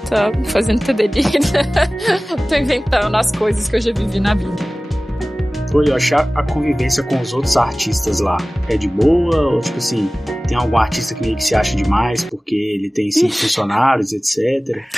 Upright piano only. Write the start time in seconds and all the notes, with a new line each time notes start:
Already playing: D#3 F#3 A#3 C#4 F4
0.16 D#3 F#3 A#3 C#4 F5
1.43 F#3 G#3 B3 C#4 D#4
2.37 F#3 G#3 B3 C#4 D#4
3.01 F#3 G#3 B3 C#4 D#4
3.95 F#3 G#3 B3 C#4 D#4
4.43 F#3 G#3 B3 C#4 D#4
4.58 F#3 G#3 B3 C#4 D#4
5.21 F#3 G#3 B3 C#4 D#4
6.46 D#3 F#3 A#3 C#4 F4
7.43 D#3 F#3 A#3 C#4 F4
8.06 D#3 F#3 A#3 C#4 F4
8.99 D#3 F#3 A#3 C#4 F4
9.48 D#3 F#3 A#3 C#4 F4
9.64 D#3 F#3 A#3 C#4 F4
10.26 D#3 F#3 A#3 C#4 F5
11.53 F#3 G#3 B3 C#4 D#4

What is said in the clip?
Tá fazendo ter delírio. Tô inventando as coisas que eu já vivi na vida. Oi, eu achar a convivência com os outros artistas lá é de boa? Ou tipo assim, tem algum artista que meio que se acha demais porque ele tem cinco funcionários, etc.